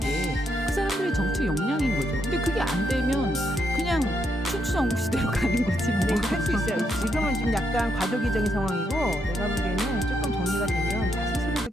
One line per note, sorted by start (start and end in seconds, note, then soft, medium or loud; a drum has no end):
0.02 0.34 G1 loud
0.02 10.64 D3 medium
0.02 0.23 D3 medium
0.02 3.54 A#3 medium
0.02 3.54 G4 medium
0.02 1.78 A#4 medium
0.02 0.43 G5 loud
0.02 0.33 C7 loud
0.02 closed hi-hat medium
0.02 crash loud
0.24 1.11 D3 medium
0.24 closed hi-hat medium
0.35 0.67 G1 loud
0.35 0.45 A#6 medium
0.46 1.57 A#3 medium
0.46 0.88 F5 medium
0.46 0.88 A6 medium
0.46 closed hi-hat medium
0.68 0.90 G1 loud
0.68 1.79 D4 loud
0.68 closed hi-hat medium
0.91 1.53 G6 medium
0.91 clap loud
0.91 closed hi-hat medium
1.13 1.34 G1 loud
1.13 1.78 D3 medium
1.35 1.56 G1 loud
1.35 2.46 G3 medium
1.35 closed hi-hat medium
1.57 1.78 G5 medium
1.57 1.77 F6 medium
1.57 closed hi-hat medium
1.79 2.11 G1 loud
1.79 2.00 D3 medium
1.79 3.55 C5 medium
1.79 2.21 D5 loud
1.79 2.11 C7 loud
1.79 closed hi-hat medium
2.02 2.89 D3 medium
2.02 closed hi-hat medium
2.13 2.45 G1 loud
2.13 2.23 A#6 medium
2.24 3.35 A#3 medium
2.24 2.66 F5 loud
2.24 2.66 A6 medium
2.24 closed hi-hat medium
2.46 2.81 G1 loud
2.46 3.57 D4 loud
2.46 closed hi-hat medium
2.68 3.53 G5 medium
2.68 3.10 G6 loud
2.68 clap loud
2.68 closed hi-hat medium
2.79 2.90 A#1 loud
2.91 3.55 A#1 loud
2.91 3.57 D3 medium
2.91 closed hi-hat medium
3.13 3.57 G3 loud
3.13 closed hi-hat medium
3.35 3.55 F6 medium
3.35 open hi-hat medium
3.57 3.89 A#1 loud
3.57 7.09 A#2 medium
3.57 3.78 F3 loud
3.57 7.09 F4 medium
3.57 5.33 A4 medium
3.57 3.99 G5 loud
3.57 3.89 C7 loud
3.57 closed hi-hat medium
3.79 4.67 F3 medium
3.79 closed hi-hat medium
3.91 4.23 A#1 loud
3.91 4.01 A#6 medium
4.01 5.13 A#3 medium
4.01 4.43 F5 loud
4.01 4.43 A6 medium
4.01 closed hi-hat medium
4.24 4.67 A#1 loud
4.24 5.35 D4 loud
4.24 closed hi-hat medium
4.46 5.09 G6 loud
4.46 clap loud
4.46 closed hi-hat medium
4.68 4.90 A#1 loud
4.68 5.34 F3 medium
4.91 5.25 F2 loud
4.91 6.02 A3 loud
4.91 closed hi-hat medium
5.13 5.34 G5 medium
5.13 5.33 F6 medium
5.13 closed hi-hat medium
5.24 5.34 A#2 loud
5.35 5.67 A#1 loud
5.35 5.56 F3 loud
5.35 5.77 D5 loud
5.35 8.87 A#5 medium
5.35 5.66 C7 loud
5.35 closed hi-hat medium
5.57 6.45 F3 medium
5.57 closed hi-hat medium
5.68 6.00 F2 loud
5.68 5.78 A#6 medium
5.79 6.91 A#3 medium
5.79 6.21 F5 medium
5.79 6.21 A6 medium
5.79 closed hi-hat medium
6.02 6.44 A#1 loud
6.02 7.13 D4 medium
6.02 closed hi-hat medium
6.09 closed hi-hat medium
6.17 closed hi-hat medium
6.24 7.09 D5 medium
6.24 6.87 G6 loud
6.24 clap loud
6.24 closed hi-hat medium
6.46 6.67 A#1 loud
6.46 7.13 F3 medium
6.46 closed hi-hat medium
6.68 7.13 A3 medium
6.68 closed hi-hat medium
6.79 closed hi-hat soft
6.91 7.12 A#1 loud
6.91 7.11 F6 medium
6.91 clap medium
6.91 closed hi-hat soft
6.91 open hi-hat medium
6.96 closed hi-hat medium
7.02 closed hi-hat medium
7.07 closed hi-hat medium
7.13 7.45 G1 loud
7.13 11.67 A#2 medium
7.13 7.34 D3 medium
7.13 10.65 G4 medium
7.13 7.55 G5 loud
7.13 7.44 C7 loud
7.13 closed hi-hat medium
7.35 8.22 D3 medium
7.35 closed hi-hat medium
7.46 7.78 G1 loud
7.46 7.56 A#6 medium
7.57 8.68 A#3 medium
7.57 7.99 F5 medium
7.57 7.99 A6 medium
7.57 closed hi-hat medium
7.79 8.01 G1 loud
7.79 8.91 D4 loud
7.79 closed hi-hat medium
8.02 8.64 G6 loud
8.02 clap loud
8.02 closed hi-hat medium
8.24 8.45 G1 loud
8.24 8.89 D3 medium
8.46 8.67 G1 loud
8.46 9.57 G3 medium
8.46 closed hi-hat medium
8.68 8.89 G5 medium
8.68 8.89 F6 medium
8.68 closed hi-hat medium
8.90 9.23 G1 loud
8.90 9.11 D3 medium
8.90 11.67 A4 medium
8.90 9.32 D5 loud
8.90 9.22 C7 loud
8.90 closed hi-hat medium
9.13 10.00 D3 medium
9.13 closed hi-hat medium
9.24 9.56 G1 loud
9.24 9.34 A#6 medium
9.35 10.46 A#3 medium
9.35 9.77 F5 loud
9.35 9.77 A6 medium
9.35 closed hi-hat medium
9.57 9.92 G1 loud
9.57 10.68 D4 loud
9.57 closed hi-hat medium
9.79 10.64 G5 medium
9.79 10.20 G6 loud
9.79 clap loud
9.79 closed hi-hat medium
9.91 10.01 A#1 loud
10.02 10.66 A#1 loud
10.02 10.68 D3 medium
10.02 closed hi-hat medium
10.24 10.68 G3 medium
10.24 closed hi-hat medium
10.46 10.66 F6 medium
10.46 open hi-hat medium
10.68 11.00 A#1 loud
10.68 11.67 D3 medium
10.68 10.89 F3 loud
10.68 11.67 F4 medium
10.68 11.10 G5 loud
10.68 11.00 C7 loud
10.68 closed hi-hat medium
10.91 11.67 F3 medium
10.91 closed hi-hat medium
11.02 11.34 A#1 loud
11.02 11.12 A#6 medium
11.13 11.67 A#3 medium
11.13 11.54 F5 loud
11.13 11.55 A6 medium
11.13 closed hi-hat medium
11.35 11.67 A#1 loud
11.35 11.67 D4 loud
11.35 closed hi-hat medium
11.57 11.67 G6 loud
11.57 clap loud
11.57 closed hi-hat medium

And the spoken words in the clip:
게그 사람들의 정치 역량인 거죠. 근데 그게 안 되면 그냥 춘추전국 시대로 가는 거지 뭐. 근데 이제 할수 있어요. 지금은 좀 약간 과도기적인 상황이고 내가 보기에는 조금 정리가 되면 다 스스로들